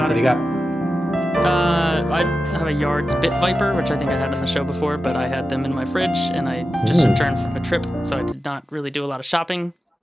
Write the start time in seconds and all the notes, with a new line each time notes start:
Already playing: E2 E3 G3 C4 D4 E4 G4 C5 D5 E5
0.23 C4
0.52 G3
0.81 F3
1.08 G3
1.13 E5
1.34 D2 F4 A#4 D5
1.64 F3
1.93 A#3 F4
2.19 D2 C5
2.50 G3
2.80 A#3 F4
3.08 C2 D5
3.31 F5
3.42 G3
3.55 E5
3.73 A#3 C4
3.81 D5
4.06 F2 A4 C5 E5
4.41 F3
4.74 A3
5.04 C4 A4 C5 F5
5.39 D4
5.71 C4
6.01 F3 F5
6.36 E3
6.70 F3
6.74 G5
6.99 A#1 F5
7.25 F2
7.47 F3
7.71 A#3
7.94 D4
8.19 F4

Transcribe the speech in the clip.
Got what it. do you got? Uh, I have a Yards Bit Viper, which I think I had in the show before, but I had them in my fridge, and I just Mm. returned from a trip, so I did not really do a lot of shopping